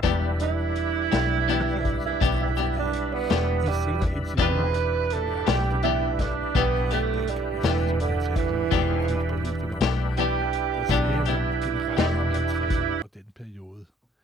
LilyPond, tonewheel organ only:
\new Staff \with { instrumentName = "Tonewheel organ" } { \time 12/8 \key e \minor \tempo 4. = 55 <g d' e' b'>1. | <c' dis' f' gis'>8 <d' e' g' b'>1~ <d' e' g' b'>4. | <dis' gis' c'' f''>8 <d' e' g' b'>1~ <d' e' g' b'>4. | }